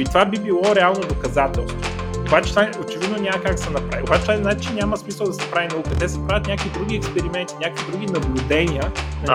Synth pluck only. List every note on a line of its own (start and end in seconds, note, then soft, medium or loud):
0.06 0.15 F5 medium
0.21 0.30 A3 loud
0.35 0.41 C5 medium
0.50 0.64 A4 loud
0.65 0.71 C5 loud
0.80 0.86 A4 medium
1.25 1.39 A3 medium
1.39 1.49 F5 medium
1.54 1.64 A3 loud
1.69 1.75 C5 medium
1.84 1.98 A4 medium
1.99 2.04 C5 loud
2.14 2.19 A4 medium
2.58 2.72 A3 medium
2.73 2.82 F5 medium
2.88 2.97 A3 loud
3.03 3.08 C5 medium
3.18 3.32 A4 loud
3.32 3.38 C5 loud
3.47 3.53 A4 medium
3.92 4.06 F4 medium
4.07 4.21 A4 medium
4.22 4.36 C5 medium
4.36 4.42 F4 medium
4.51 4.57 C4 medium
4.66 4.72 C4 medium
4.81 4.87 D4 medium
5.26 5.40 G3 medium
5.40 5.50 A4 medium
5.55 5.65 G4 medium
5.70 5.76 G4 medium
5.85 5.99 D4 loud
6.00 6.05 G4 loud
6.15 6.20 D4 medium
6.59 6.73 G3 medium
6.74 6.83 A4 medium
6.89 6.98 G4 medium
7.04 7.09 G4 medium
7.19 7.33 D4 loud
7.33 7.39 G4 loud
7.48 7.54 D4 medium
7.93 8.07 G3 medium
8.08 8.17 A4 medium
8.23 8.32 G4 medium
8.37 8.43 G4 medium
8.52 8.66 D4 loud
8.67 8.73 G4 loud
8.82 8.88 D4 medium
9.27 9.30 G3 medium